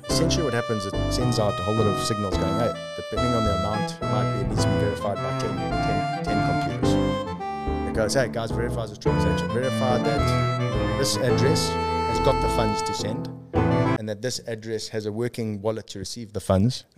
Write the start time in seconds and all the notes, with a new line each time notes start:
0.04 D5
0.09 C2 C3 D3 G3 C4 E4 C5
0.37 D5
0.93 G1 G2 D3 G3 C4 E4 D5
1.20 B1 B2 D#3 F#3 B3 F#4 D#5
1.48 D#5
1.77 F#1 F#2 D#3 F#3 B3 F#4
2.32 E2 E3 A3 C4 A4 E5
2.75 D5
3.16 E2 E3 A3 C4 A4 E5
3.44 E2 E3 G#3 B3 G#4
3.73 E3 G#5
4.01 B1 B2 E3 G#3 B3 G#4 E5
4.36 F#1
4.43 G1
4.50 G#1
4.57 A1 E2 A2 C3 A3 B3 E4 B4
5.00 A2 C5
5.15 C3 E5
5.42 E1 E2 C3 A3 B3 E4
5.57 E3 G5
5.70 A1 A2 D3 A3 C4 F4 F5
6.13 E3 G5
6.26 A1 A2 D3 A3 C4 F4 F5
6.69 B2 D5
6.82 G1 G2 D3 G3 C4 G4 C5
7.26 F2 A4
7.40 D2 G4
7.66 D2 D3 G3 C4 G4
7.94 E2 E3 G#3 B3 G#4
8.50 B1 B2 E3 G#3 B3 G#4
9.05 D2 F2 D3 F3 A3 D4 A4 B4
9.49 A2 C5
9.62 A2 D5
9.90 A1 A2 F3 A3 D4 A4
10.02 D3 F5
10.17 E2 B2 E3 G#3 B3 G#4 E5
10.58 B2 D5
10.72 B1 G#2 B2 E3 G#3 B3 G#4 C5
11.12 G#2 B4
11.25 A1 E2 A4
11.30 A1 A2 E3 B3 C4 A4
12.14 E1 E2 E3 B3 C4 A4
12.42 A1 A2 E3 B3 C4 A4
12.98 E1 E2 E3 B3 C4 A4
13.53 A1 E2 A2 E3 B3 C4
13.58 A4
13.70 B2 D4
13.85 C3 E4